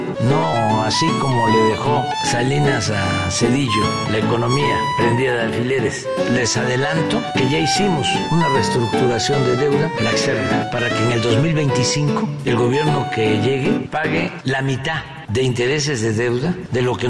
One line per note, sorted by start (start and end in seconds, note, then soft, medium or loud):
0.00 0.10 E3 medium
0.00 0.11 B3 medium
0.00 0.11 D4 medium
0.00 0.11 G#4 medium
0.16 0.31 C#5 medium
0.29 0.40 E3 medium
0.29 0.40 B3 medium
0.29 0.40 D4 medium
0.29 0.40 G#4 medium
0.29 0.45 D5 medium
0.43 0.58 E5 medium
0.56 0.72 G#5 medium
0.69 0.90 B2 medium
0.69 0.90 F#3 medium
0.69 0.90 A3 medium
0.69 0.90 D4 medium
0.69 0.90 F#4 medium
0.69 0.96 A5 medium
0.94 1.10 B5 loud
1.07 1.18 B2 medium
1.07 1.18 F#3 medium
1.07 1.18 A3 medium
1.07 1.18 D4 medium
1.07 1.18 F#4 medium
1.07 1.32 C#6 medium
1.34 1.50 A#5 loud
1.46 1.67 B2 medium
1.46 1.68 F#3 medium
1.46 1.68 A3 medium
1.46 1.68 D4 medium
1.46 1.68 F#4 medium
1.46 1.72 B5 loud
1.73 1.89 D5 soft
1.85 1.96 B2 medium
1.85 1.97 F#3 medium
1.85 1.97 A3 medium
1.85 1.97 D4 medium
1.85 1.97 F#4 medium
1.85 2.13 F#5 loud
2.11 2.28 A5 loud
2.24 2.45 E3 medium
2.24 2.45 B3 medium
2.24 2.46 D4 medium
2.24 2.46 G#4 medium
2.24 2.50 G#5 medium
2.52 2.68 F#5 medium
2.64 2.75 E3 medium
2.64 2.75 B3 medium
2.64 2.76 D4 medium
2.64 2.75 G#4 medium
2.64 2.90 E5 medium
2.90 3.39 D5 medium
3.03 3.24 E3 medium
3.03 3.25 B3 medium
3.03 3.25 D4 medium
3.03 3.25 G#4 medium
3.42 3.53 E3 medium
3.42 3.54 B3 medium
3.42 3.54 D4 medium
3.42 3.54 G#4 medium
3.68 3.85 C6 loud
3.81 4.02 A2 medium
3.81 4.03 C#3 medium
3.81 4.03 E3 medium
3.81 4.03 A3 medium
3.81 4.03 C#4 medium
3.81 4.03 A4 medium
3.81 4.07 C#6 loud
4.09 4.24 E5 medium
4.21 4.32 A2 medium
4.21 4.32 C#3 medium
4.21 4.32 E3 medium
4.21 4.32 A3 loud
4.21 4.33 C#4 medium
4.21 4.33 A4 medium
4.21 4.46 A5 medium
4.47 4.60 C#6 loud
4.61 4.82 A2 medium
4.61 4.82 C#3 medium
4.61 4.82 E3 medium
4.61 4.82 A3 medium
4.61 4.82 C#4 medium
4.61 4.82 A4 medium
4.61 5.28 B5 loud
5.00 5.11 A2 medium
5.00 5.11 C#3 loud
5.00 5.11 E3 medium
5.00 5.11 A3 medium
5.00 5.11 C#4 loud
5.00 5.12 A4 loud
5.40 5.61 D3 medium
5.40 5.61 F#3 medium
5.40 5.61 A3 medium
5.40 5.61 C#4 medium
5.40 5.61 F#4 medium
5.78 5.89 D3 medium
5.78 5.89 F#3 medium
5.78 5.89 A3 medium
5.78 5.90 C#4 medium
5.78 5.90 F#4 medium
6.05 6.21 C5 medium
6.17 6.38 D3 medium
6.17 6.38 F#3 medium
6.17 6.38 A3 medium
6.17 6.38 C#4 medium
6.17 6.39 F#4 medium
6.17 6.43 C#5 medium
6.45 6.60 E4 soft
6.55 6.67 D3 medium
6.55 6.67 F#3 medium
6.55 6.67 A3 medium
6.55 6.67 C#4 medium
6.55 6.67 F#4 loud
6.55 6.85 A4 medium
6.83 6.99 C#5 loud
6.95 7.17 G2 medium
6.95 7.17 D3 medium
6.95 7.17 F#3 medium
6.95 7.17 B3 medium
6.95 7.17 D4 medium
6.95 7.17 G4 medium
6.95 7.12 B4 medium
7.10 7.25 D5 medium
7.23 7.38 F#5 medium
7.34 7.46 G2 medium
7.34 7.46 D3 medium
7.34 7.46 F#3 medium
7.34 7.46 B3 medium
7.34 7.46 D4 medium
7.34 7.46 G4 medium
7.34 7.60 A5 medium
7.62 7.77 G5 medium
7.75 7.96 G2 medium
7.75 7.96 D3 medium
7.75 7.96 F#3 medium
7.75 7.96 B3 medium
7.75 7.96 D4 medium
7.75 7.96 G4 medium
7.75 8.00 F#5 medium
8.00 8.17 G5 loud
8.14 8.25 G2 medium
8.14 8.25 D3 medium
8.14 8.25 F#3 medium
8.14 8.25 B3 medium
8.14 8.25 D4 medium
8.14 8.25 G4 medium
8.14 8.42 A5 medium
8.41 8.57 B5 loud
8.54 8.75 G2 medium
8.54 8.75 D3 medium
8.54 8.75 G3 medium
8.54 8.75 A#3 medium
8.54 8.75 D4 medium
8.54 8.75 A4 medium
8.54 8.79 A#5 medium
8.79 8.95 A5 medium
8.92 9.03 G2 medium
8.92 9.03 D3 medium
8.92 9.03 G3 medium
8.92 9.04 A#3 loud
8.92 9.04 D4 medium
8.92 9.04 A4 loud
8.92 9.19 G5 medium
9.18 9.34 F#5 medium
9.32 9.53 G2 medium
9.32 9.53 D3 medium
9.32 9.54 G3 medium
9.32 9.53 A#3 medium
9.32 9.54 D4 medium
9.32 9.54 A4 medium
9.32 9.59 E5 medium
9.58 9.75 G4 medium
9.71 9.82 G2 medium
9.71 9.82 D3 medium
9.71 9.83 G3 medium
9.71 9.83 A#3 loud
9.71 9.82 D4 medium
9.71 9.83 A4 medium
9.71 9.99 A#4 medium
9.97 10.14 D5 loud
10.11 10.32 A2 medium
10.11 10.32 E3 medium
10.11 10.32 G3 medium
10.11 10.32 C#4 medium
10.11 10.32 E4 medium
10.11 10.32 A4 medium
10.11 10.38 C#5 medium
10.36 10.54 E5 medium
10.50 10.61 A2 medium
10.50 10.61 E3 medium
10.50 10.61 G3 medium
10.50 10.61 C#4 medium
10.50 10.61 E4 loud
10.50 10.61 A4 loud
10.50 10.75 F#5 medium
10.76 10.92 D#5 medium
10.89 11.10 A2 medium
10.89 11.11 E3 medium
10.89 11.11 G3 medium
10.89 11.11 C#4 medium
10.89 11.11 E4 medium
10.89 11.11 A4 medium
10.89 11.14 E5 medium
11.16 11.32 D5 medium
11.28 11.39 A2 medium
11.28 11.39 E3 medium
11.28 11.40 G3 medium
11.28 11.40 C#4 medium
11.28 11.40 E4 medium
11.28 11.40 A4 medium
11.28 11.54 C#5 medium
11.55 11.67 C5 medium
11.67 11.89 D3 medium
11.67 11.89 F#3 medium
11.67 11.89 A3 medium
11.67 11.89 D4 medium
11.67 11.89 F#4 medium
11.67 11.89 B4 medium
11.67 11.83 B4 medium
12.07 12.18 D3 medium
12.07 12.18 F#3 medium
12.07 12.18 A3 medium
12.07 12.18 D4 medium
12.07 12.19 F#4 medium
12.07 12.19 B4 loud
12.47 12.67 D3 medium
12.47 12.68 F#3 medium
12.47 12.68 A3 medium
12.47 12.68 D4 medium
12.47 12.68 F#4 medium
12.47 12.68 B4 medium
12.74 12.90 A5 medium
12.86 12.97 D3 medium
12.86 12.97 F#3 medium
12.86 12.97 A3 medium
12.86 12.97 D4 medium
12.86 12.97 F#4 medium
12.86 12.97 B4 loud
12.86 13.50 F#5 medium
13.25 13.46 G2 medium
13.25 13.46 D3 medium
13.25 13.46 F#3 medium
13.25 13.46 B3 medium
13.25 13.46 D4 medium
13.25 13.46 G4 medium
13.65 13.75 G2 medium
13.65 13.75 D3 medium
13.65 13.75 F#3 medium
13.65 13.76 B3 medium
13.65 13.76 D4 medium
13.65 13.76 G4 medium
14.04 14.24 G2 medium
14.04 14.25 D3 medium
14.04 14.24 F#3 medium
14.04 14.25 B3 medium
14.04 14.25 D4 medium
14.04 14.25 G4 medium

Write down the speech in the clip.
no así como le dejó Salinas a Cedillo la economía prendida de alfileres. Les adelanto que ya hicimos una reestructuración de deuda, la externa, para que en el 2025 el gobierno que llegue pague la mitad de intereses de deuda de lo que